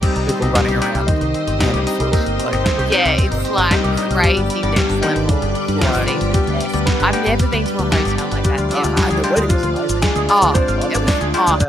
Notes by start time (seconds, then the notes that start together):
0.01 G3 C4 D#4 G4 C5 D#5, kick, closed hi-hat, crash
0.16 C2 D#4, closed hi-hat
0.29 C4, closed hi-hat
0.42 C2 C4 D#4 G4 D#5, closed hi-hat
0.54 G3 C4 G4, kick, snare, closed hi-hat
0.68 C2 G4, closed hi-hat
0.82 C4 D#4 G4 G5, closed hi-hat
0.95 C2 G3, closed hi-hat
1.07 D#3 C4 D#4, kick, closed hi-hat
1.21 C2 D#4, closed hi-hat
1.34 C4, closed hi-hat
1.47 G1 C4, closed hi-hat
1.59 G3 C4 D#4 G4 D#5, kick, snare, closed hi-hat
1.74 C2 G4, closed hi-hat
1.87 C4 D#4 G4 D#5, closed hi-hat
2.00 C2 G3, closed hi-hat
2.12 A#3 C4 D#4 G4 A#4 D#5, kick, closed hi-hat
2.26 G1 D#4, closed hi-hat
2.39 C4, closed hi-hat
2.52 G1 C4 D#4 G4 D#5, closed hi-hat
2.64 C4 C5, kick, snare, closed hi-hat
2.79 C2 G4, closed hi-hat
2.92 C4 D#4 G4 G5, closed hi-hat
3.05 C2 G3, closed hi-hat
3.18 C4, kick, closed hi-hat
3.31 G1 D#4, closed hi-hat
3.44 C4, closed hi-hat
3.58 G1 C4, closed hi-hat
3.70 G3 C4 D#4 G4 D#5, kick, snare, closed hi-hat
3.84 C2 G4, closed hi-hat
3.97 C4 D#4 G4 D#5, closed hi-hat
4.10 C2 G3, closed hi-hat
4.23 G3 B3 D4 G4 B4 D5 D6, kick, closed hi-hat
4.37 G1 B3, closed hi-hat
4.50 G3, closed hi-hat
4.63 G1 G3 B3 D4 G4 D5, closed hi-hat
4.75 G3 G4, kick, snare, closed hi-hat
4.89 G1 D4, closed hi-hat
5.01 D#3 B3 D4 D#4 G4 G5, closed hi-hat
5.16 G1 D3, closed hi-hat
5.28 D3 G3 D4, kick, closed hi-hat
5.42 G1 B3, closed hi-hat
5.55 G3, closed hi-hat
5.68 G2 G3, closed hi-hat
5.80 F3 G3 B3 D4 F4 G4 D5, kick, snare, closed hi-hat
5.95 G1 D4, closed hi-hat
6.08 B3 D4 G4 D5, closed hi-hat
6.21 G1 D3, closed hi-hat
6.33 G3 B3 D4 G4 D5, kick, closed hi-hat
6.47 D2 B3, closed hi-hat
6.60 G3, closed hi-hat
6.74 D2 G3 B3 D4 G4 D5, closed hi-hat
6.86 G3 B3 B4, kick, snare, closed hi-hat
7.00 G1 D4, closed hi-hat
7.13 B3 D4 G4 G5, closed hi-hat
7.26 G1 D3, closed hi-hat
7.39 G3, kick, closed hi-hat
7.53 D2 B3, closed hi-hat
7.66 G3, closed hi-hat
7.79 D2 G3, closed hi-hat
7.91 G3 B3 D4 G4 D5, kick, snare, closed hi-hat
8.05 G1 G4, closed hi-hat
8.18 F3, closed hi-hat
8.31 G1 D4, closed hi-hat
8.44 F3 G3 D4 F4 G4 D5, kick, closed hi-hat, cabasa
8.58 D2 F4, closed hi-hat, cabasa
8.71 D4, closed hi-hat
8.84 D2 G#3 D4 F4 D5, closed hi-hat, cabasa
8.96 G3 D4 G4, kick, snare, closed hi-hat, cabasa
9.10 D2 G#4, closed hi-hat, cabasa
9.24 G#3 D4 F4 G5, closed hi-hat
9.37 D2 G#3, closed hi-hat, cabasa
9.49 F3 D4 F4, kick, closed hi-hat, cabasa
9.63 D2 F4, closed hi-hat, cabasa
9.76 D4, closed hi-hat
9.89 G#1 D4, closed hi-hat, cabasa
10.02 G#3 D4 F4 G#4 D5, kick, snare, closed hi-hat, cabasa
10.16 D2 G#4, closed hi-hat, cabasa
10.29 G#3 D4 F4 D5, closed hi-hat
10.42 D2 G#3, closed hi-hat, cabasa
10.54 G#3 C4 D4 F4 C5 D5, kick, closed hi-hat, cabasa
10.68 G#1 F4, closed hi-hat, cabasa
10.81 D4, closed hi-hat
10.95 G#1 G#3 D4 F4 D5, closed hi-hat, cabasa
11.07 D4 D5, kick, snare, closed hi-hat, cabasa
11.21 D2 G#4, closed hi-hat, cabasa
11.34 G#3 D4 F4 G5, closed hi-hat
11.47 D2 G#3, closed hi-hat, cabasa
11.60 D4, kick, closed hi-hat, cabasa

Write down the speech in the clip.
people running around hand and foot, like looking. Yeah, you it's like whatever, and- crazy next level Four know. Seasons esque. I've never been to a hotel like that No, ever. and the wedding was amazing. I Oh, loved it was oh, Yeah.